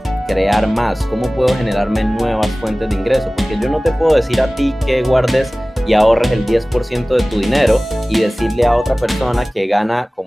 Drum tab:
CC |----------------|----------------|----------------|----------------|
HH |x-x-x-x-x-x-x-x-|x-x-x-x-x-x-x-x-|x-x-x-x-x-x-x-x-|x-x-x-x-x-x-x-o-|
CP |----------------|----------------|------------x---|----------------|
SD |----o-------o---|----o-------o---|----o-------o---|----o-------oooo|
BD |o---o---o---o---|o---o---o---o---|o---o---o---o---|o---o---o---o---|

CC |x---------------|
HH |x-xxx-xxx-xxx-ox|
CP |------------x---|
SD |----o-------o---|
BD |o-------o-o---o-|